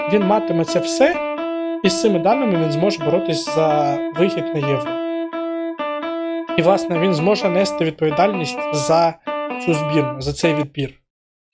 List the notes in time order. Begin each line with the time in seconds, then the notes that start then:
0.00 D4
0.21 E4
0.68 E4
1.14 D4
1.38 E4
1.85 E4
2.32 D4
2.54 E4
3.01 E4
3.47 D4
3.70 E4
4.16 E4
4.63 D4
4.86 E4
5.33 E4
5.79 D4
6.03 E4
6.49 E4
6.95 D4
7.19 B3
7.41 D4
8.11 D4
8.34 B3
8.58 D4
9.27 D4
9.50 B3
9.73 D4
10.43 D4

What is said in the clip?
Він матиме це все, і з цими даними він зможе боротись за вихід на євро. І, власне, він зможе нести відповідальність за цю збірну, за цей відбір.